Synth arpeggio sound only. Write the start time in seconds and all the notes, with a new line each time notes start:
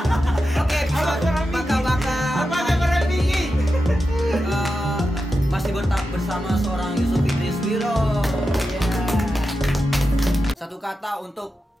0.05 C3
0.89 D3
1.22 F3
1.70 A3
1.88 C3
2.21 D3
2.36 F3
2.69 C3
3.53 D3
3.86 F3
4.33 A3
4.52 C3
4.85 D3
4.99 F3
5.32 C#3
6.17 F3
6.50 G#3
6.97 A#3
7.16 C#3
7.49 F3
7.63 G#3
7.96 C#3
8.80 F3
9.13 G#3
9.61 C#3
9.79 C#3
10.12 C#4
10.27 F3